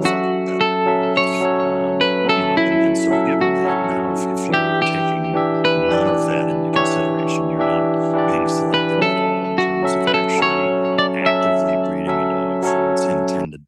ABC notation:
X:1
M:4/4
L:1/16
Q:"Swing 16ths" 1/4=107
K:F#phr
V:1 name="Clean electric guitar"
F4 A4 c4 z2 B2 | A2 E6 F6 z2 | G2 G6 B8 | c12 z2 B2 |
A4 F3- F/2 B/2 A2 c4 d2 | e12- e2 z2 |]
V:2 name="Tine electric piano"
[F,CAe]6 [F,CAe]4 [F,CAc]6 | [F,CAe]6 [F,CAe]4 [F,CAc]6 | [E,DGe]6 [E,DGe]4 [E,DGd]6 | [E,DGe]6 [E,DGe]4 [E,DGd]6 |
[F,CAe]6 [F,CAe]4 [F,CAc]6 | [F,CAe]6 [F,CAe]4 [F,CAc]6 |]